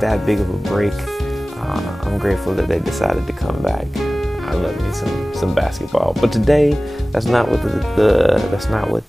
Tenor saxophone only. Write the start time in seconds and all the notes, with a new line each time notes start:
Already playing: C#4
0.65 C#4
1.07 G#4
1.49 F4
1.63 D#4
1.89 C#4
2.04 D#4
2.18 F4
2.34 C#4
2.47 D#4
2.61 D#4
2.74 F4
4.00 G#4
4.39 F4
4.53 C#4
4.65 D#4
4.78 F4
4.93 G#4
7.28 F#4
7.46 D#4
7.64 C#4
7.83 A#3
8.21 G#3
8.39 A#3
8.57 C#4
8.76 D#4